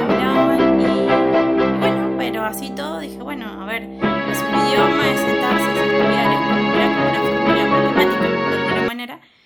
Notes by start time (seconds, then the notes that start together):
Already playing: D#1 D#3 C#5
0.08 C2 C3 G3 C4 E4 G4 C5 E5, taiko
0.34 C3 E4 G4 C5 E5
0.59 C2 E4 G4 C5 E5
0.84 C2 E4 G4 C5 E5, taiko
1.08 C2 C3 E4 G4 C5 E5 G5
1.33 C3 E4 G4 C5 E5
1.57 C2 E4 G4 C5 E5
1.81 C3 E4 G4 C5 E5
4.02 C#2 C#3 E3 G#3 C#4 E4 G#4 C#5, taiko
4.27 C#2 C#3 D#4
4.52 C#2 E4 G#4 G#5
4.77 C#2 E4, taiko
5.01 C#2 C#3 D#4, taiko low
5.27 C#2, taiko low
5.50 C#2 E4
5.75 C#2 D#4
5.99 C#2 E4, taiko
6.24 C#2 C#3 D#4 B5
6.49 C#2 E4
6.73 C#2 E4, taiko
6.97 C#2 C#3 D#4, taiko low
7.23 C#2, taiko low
7.46 C#2 E4
7.71 C#2 D#4 C#5 C#6
7.95 F#1 F#2 C#3 F#3 A#3 C#4 F#4 A#4 C#5, taiko
8.20 F#1 F#2 F#3 E4
8.45 F#1 F#2 F#4
8.69 F#1 F#2 F#4, taiko